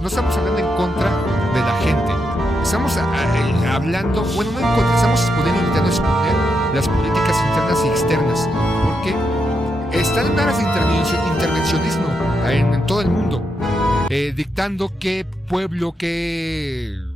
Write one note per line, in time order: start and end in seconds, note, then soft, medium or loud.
0.10 0.91 D2 medium
0.10 0.91 D3 medium
0.10 0.91 F3 medium
0.10 0.91 A3 medium
0.10 0.92 D4 medium
0.14 1.21 D4 medium
0.14 1.21 F4 medium
0.14 0.93 A4 medium
0.14 0.65 A4 medium
0.96 1.19 A1 medium
0.96 1.19 A2 medium
0.96 1.19 F3 medium
0.96 1.19 A3 medium
0.96 1.19 D4 medium
0.96 1.19 A4 medium
0.96 1.25 E5 medium
1.23 1.47 G1 medium
1.23 1.47 G2 medium
1.23 1.47 F3 medium
1.23 1.47 A#3 medium
1.23 1.48 D4 medium
1.23 2.32 F4 medium
1.23 1.48 G4 medium
1.23 1.80 A#4 medium
1.23 1.38 D5 medium
1.41 1.46 C5 medium
1.54 1.79 D5 medium
1.79 2.03 D2 medium
1.79 2.03 D3 medium
1.79 2.03 F3 medium
1.79 2.03 A#3 medium
1.79 2.03 D4 medium
1.79 2.03 G4 medium
1.79 1.93 A#4 medium
1.96 2.02 C5 medium
2.08 2.35 D2 medium
2.08 2.34 D5 medium
2.15 2.22 C#2 soft
2.22 2.29 D2 medium
2.29 2.36 D#2 medium
2.34 3.15 E2 medium
2.34 3.15 E3 medium
2.34 3.15 G3 medium
2.34 3.16 A#3 medium
2.34 3.16 G4 medium
2.38 3.45 E4 medium
2.38 3.45 G4 medium
2.38 3.45 A#4 medium
3.19 3.43 A#1 medium
3.19 3.43 A#2 medium
3.19 3.43 E3 medium
3.19 3.43 G3 medium
3.19 3.43 A#3 medium
3.19 3.43 G4 medium
3.47 3.71 F2 medium
3.47 3.71 D#3 medium
3.47 3.71 F3 medium
3.47 3.71 A3 medium
3.47 3.71 C4 medium
3.47 3.71 F4 medium
4.03 4.27 C2 medium
4.03 4.27 C3 medium
4.03 4.27 D#3 medium
4.03 4.27 A3 medium
4.03 4.27 C4 medium
4.03 4.27 F4 medium
4.54 5.38 D3 medium
4.54 4.60 G5 medium
4.58 5.39 A#1 medium
4.58 5.39 A#2 medium
4.58 5.39 F3 medium
4.58 5.39 A#3 medium
4.58 5.40 F4 medium
4.58 5.45 A#4 medium
4.58 5.69 D5 medium
4.58 5.41 F5 loud
5.43 5.67 F1 medium
5.43 5.67 F2 medium
5.43 5.67 D3 medium
5.43 5.67 F3 medium
5.43 5.67 A#3 medium
5.43 5.67 F4 medium
5.43 6.01 G4 medium
5.43 6.01 A#4 medium
5.43 5.88 E5 loud
5.72 5.95 G1 loud
5.72 5.95 G1 medium
5.72 5.95 G2 medium
5.72 5.95 D3 medium
5.72 5.95 G3 medium
5.72 5.95 A#3 medium
5.72 5.95 G4 medium
5.89 6.00 D5 medium
6.02 6.81 G4 medium
6.02 6.82 A#4 medium
6.02 6.68 E5 loud
6.27 6.51 D2 medium
6.27 6.51 D3 medium
6.27 6.51 G3 medium
6.27 6.51 A#3 medium
6.27 6.51 G4 medium
6.56 6.83 G1 medium
6.64 6.70 F#1 soft
6.70 6.77 G1 medium
6.70 6.85 D5 medium
6.77 6.84 G#1 medium
6.82 7.64 A1 medium
6.82 7.64 A2 medium
6.82 7.63 E3 medium
6.82 7.64 A3 medium
6.82 7.64 C#4 medium
6.82 7.65 A4 medium
6.87 7.94 E4 medium
6.87 7.13 A4 medium
6.87 7.12 C#5 medium
7.14 7.98 A4 medium
7.14 7.70 C#5 medium
7.14 7.71 E5 loud
7.67 8.49 E1 medium
7.67 8.49 E2 medium
7.67 8.48 E3 medium
7.67 8.49 A3 medium
7.67 8.49 C#4 medium
7.67 8.50 A4 medium
7.71 7.99 C#5 medium
7.99 9.07 C#4 medium
7.99 8.53 E4 medium
7.99 8.11 A4 medium
7.99 8.11 A5 medium
8.12 8.18 A#4 medium
8.12 8.19 A#5 medium
8.26 8.52 A4 medium
8.26 8.52 A5 medium
8.53 8.77 A1 medium
8.53 8.77 A2 medium
8.53 8.77 E3 medium
8.53 8.77 A3 medium
8.53 8.77 C#4 medium
8.53 9.07 E4 medium
8.53 8.77 A4 medium
8.53 9.07 A4 medium
8.53 8.94 C#5 medium
8.53 8.94 C#6 medium
8.81 9.09 C2 medium
8.89 8.96 B1 soft
8.96 9.03 C2 medium
9.03 9.10 C#2 medium
9.08 9.90 D2 medium
9.08 9.90 D3 medium
9.08 9.90 A3 medium
9.08 9.90 C4 medium
9.08 10.20 C4 soft
9.08 9.91 F4 medium
9.08 9.30 A4 medium
9.08 9.29 A5 medium
9.12 10.20 F4 soft
9.31 9.40 A#4 medium
9.31 9.39 A#5 soft
9.40 9.49 A4 medium
9.40 9.47 A5 soft
9.47 9.58 G4 medium
9.47 9.56 G5 soft
9.58 9.67 A4 soft
9.58 9.66 A5 soft
9.94 10.18 A1 medium
9.94 10.18 A2 medium
9.94 10.18 D3 medium
9.94 10.18 A3 medium
9.94 10.18 C4 medium
9.94 10.18 F4 medium
9.94 10.22 E5 medium
9.94 10.20 E6 medium
10.22 10.46 G1 medium
10.22 10.46 G2 medium
10.22 10.46 D3 medium
10.22 10.46 G3 medium
10.22 10.46 A#3 medium
10.22 10.46 F4 medium
10.22 11.32 F4 medium
10.22 10.66 A#4 medium
10.22 10.29 D5 medium
10.22 10.28 D6 medium
10.35 10.50 C5 medium
10.35 10.49 C6 medium
10.49 10.57 D5 medium
10.49 10.56 D6 medium
10.63 11.04 E5 medium
10.63 11.03 E6 medium
10.67 11.33 A#4 medium
10.78 11.02 D2 medium
10.78 11.02 D3 medium
10.78 11.02 G3 medium
10.78 11.02 A#3 medium
10.78 11.02 F4 medium
11.06 11.34 D2 medium
11.06 11.21 F5 medium
11.06 11.19 F6 medium
11.14 11.21 C#2 soft
11.20 11.28 D2 medium
11.28 11.35 D#2 medium
11.32 12.15 E2 medium
11.32 11.34 E3 medium
11.32 12.15 E3 medium
11.32 12.15 G3 medium
11.32 12.15 A#3 medium
11.32 11.86 G6 medium
11.36 12.16 G4 medium
11.36 12.46 A#4 medium
11.36 12.46 E5 medium
11.36 11.89 G5 medium
12.19 12.43 A#1 medium
12.19 12.43 A#2 medium
12.19 12.43 E3 medium
12.19 12.43 G3 medium
12.19 12.43 A#3 medium
12.19 12.43 G4 medium
12.47 12.71 A#1 medium
12.47 12.71 A#2 medium
12.47 12.71 D3 medium
12.47 12.71 F3 medium
12.47 12.71 A#3 medium
12.47 12.71 F4 medium
13.04 13.27 F1 medium
13.04 13.27 F2 medium
13.04 13.27 D3 medium
13.04 13.27 F3 medium
13.04 13.27 A#3 medium
13.04 13.28 F4 medium
13.58 14.08 G#1 medium
13.58 14.08 G#2 medium
13.58 14.08 E3 medium
13.58 14.08 G#3 medium
13.58 14.08 B3 medium
13.58 14.08 E4 medium
13.58 14.08 G#4 medium
13.58 14.08 B5 medium
13.63 14.08 B4 medium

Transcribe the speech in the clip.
No estamos hablando en contra de la gente. Estamos eh, hablando, bueno, no en contra, estamos exponiendo, intentando exponer las políticas internas y externas. Porque están en aras de intervencionismo en todo el mundo. Eh, dictando qué pueblo, qué